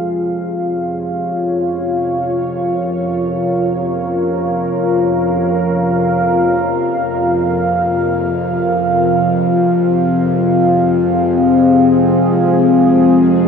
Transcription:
0, 0, Header, 1, 3, 480
1, 0, Start_track
1, 0, Tempo, 500000
1, 12935, End_track
2, 0, Start_track
2, 0, Title_t, "Ambient pad"
2, 0, Program_c, 0, 92
2, 0, Note_on_c, 0, 65, 66
2, 0, Note_on_c, 0, 68, 65
2, 0, Note_on_c, 0, 73, 55
2, 0, Note_on_c, 0, 77, 57
2, 1066, Note_on_c, 0, 70, 68
2, 1128, Note_off_c, 0, 68, 0
2, 7815, Note_on_c, 0, 60, 60
2, 7837, Note_off_c, 0, 73, 0
2, 8946, Note_on_c, 0, 68, 72
2, 11066, Note_off_c, 0, 70, 0
2, 12935, Note_off_c, 0, 60, 0
2, 12935, Note_off_c, 0, 65, 0
2, 12935, Note_off_c, 0, 68, 0
2, 12935, Note_off_c, 0, 77, 0
2, 12935, End_track
3, 0, Start_track
3, 0, Title_t, "Synth drone"
3, 0, Program_c, 1, 95
3, 0, Note_on_c, 1, 41, 67
3, 0, Note_on_c, 1, 48, 65
3, 12935, Note_off_c, 1, 41, 0
3, 12935, Note_off_c, 1, 48, 0
3, 12935, End_track
0, 0, End_of_file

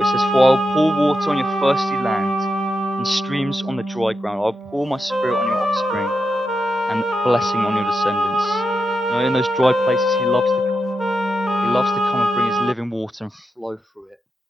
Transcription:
0, 0, Header, 1, 3, 480
1, 0, Start_track
1, 0, Tempo, 500000
1, 12225, End_track
2, 0, Start_track
2, 0, Title_t, "Cor anglais"
2, 0, Program_c, 0, 69
2, 0, Note_on_c, 0, 68, 79
2, 1096, Note_off_c, 0, 68, 0
2, 1096, Note_on_c, 0, 68, 58
2, 1231, Note_off_c, 0, 68, 0
2, 1231, Note_on_c, 0, 67, 58
2, 3375, Note_off_c, 0, 67, 0
2, 4896, Note_on_c, 0, 72, 63
2, 5102, Note_on_c, 0, 74, 62
2, 5116, Note_off_c, 0, 72, 0
2, 5248, Note_on_c, 0, 75, 68
2, 5262, Note_off_c, 0, 74, 0
2, 5384, Note_on_c, 0, 74, 66
2, 5398, Note_off_c, 0, 75, 0
2, 5534, Note_on_c, 0, 72, 65
2, 5549, Note_off_c, 0, 74, 0
2, 5670, Note_on_c, 0, 70, 61
2, 5684, Note_off_c, 0, 72, 0
2, 5829, Note_on_c, 0, 72, 68
2, 5844, Note_off_c, 0, 70, 0
2, 6199, Note_off_c, 0, 72, 0
2, 6216, Note_on_c, 0, 70, 63
2, 6844, Note_on_c, 0, 68, 65
2, 6858, Note_off_c, 0, 70, 0
2, 8110, Note_on_c, 0, 69, 68
2, 8125, Note_off_c, 0, 68, 0
2, 8293, Note_off_c, 0, 69, 0
2, 8293, Note_on_c, 0, 70, 68
2, 9235, Note_off_c, 0, 70, 0
2, 9240, Note_on_c, 0, 72, 79
2, 10217, Note_off_c, 0, 72, 0
2, 10559, Note_on_c, 0, 70, 70
2, 11016, Note_on_c, 0, 68, 75
2, 11031, Note_off_c, 0, 70, 0
2, 12225, Note_off_c, 0, 68, 0
2, 12225, End_track
3, 0, Start_track
3, 0, Title_t, "Duduk"
3, 0, Program_c, 1, 69
3, 0, Note_on_c, 1, 55, 35
3, 4016, Note_off_c, 1, 55, 0
3, 4179, Note_on_c, 1, 55, 33
3, 12225, Note_off_c, 1, 55, 0
3, 12225, End_track
0, 0, End_of_file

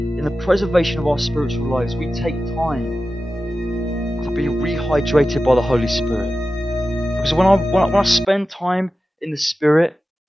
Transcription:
0, 0, Header, 1, 4, 480
1, 0, Start_track
1, 0, Tempo, 500000
1, 7919, End_track
2, 0, Start_track
2, 0, Title_t, "Ambient pad"
2, 0, Program_c, 0, 92
2, 0, Note_on_c, 0, 76, 73
2, 121, Note_on_c, 0, 75, 74
2, 183, Note_off_c, 0, 76, 0
2, 7919, Note_off_c, 0, 75, 0
2, 7919, End_track
3, 0, Start_track
3, 0, Title_t, "Analog synth pad"
3, 0, Program_c, 1, 89
3, 0, Note_on_c, 1, 58, 88
3, 0, Note_on_c, 1, 65, 88
3, 0, Note_on_c, 1, 70, 71
3, 1340, Note_on_c, 1, 75, 83
3, 1372, Note_off_c, 1, 70, 0
3, 7919, Note_off_c, 1, 58, 0
3, 7919, Note_off_c, 1, 65, 0
3, 7919, Note_off_c, 1, 75, 0
3, 7919, End_track
4, 0, Start_track
4, 0, Title_t, "Synth drone"
4, 0, Program_c, 2, 95
4, 0, Note_on_c, 2, 34, 65
4, 0, Note_on_c, 2, 46, 59
4, 7919, Note_off_c, 2, 34, 0
4, 7919, Note_off_c, 2, 46, 0
4, 7919, End_track
0, 0, End_of_file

